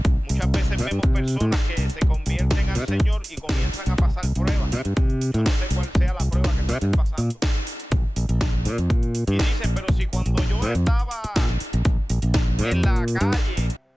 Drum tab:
HH |x-oxx-oxxxoxx-ox|xxoxx-oxxxoxx-ox|x-oxx-oxxxoxx-ox|xxoxx-oxxxoxx-ox|
SD |----o-------o---|----o-------o---|----o-------o---|----o-------o---|
BD |o---o---o---o---|o---o---o---o---|o---o---o---o---|o---o---o---o---|

HH |x-oxx-oxxxoxx-ox|xxoxx-oxxxoxx-ox|x-oxx-oxxxoxx-ox|
SD |----o-------o---|----o-------o---|----o-------o---|
BD |o---o---o---o---|o---o---o---o---|o---o---o---o---|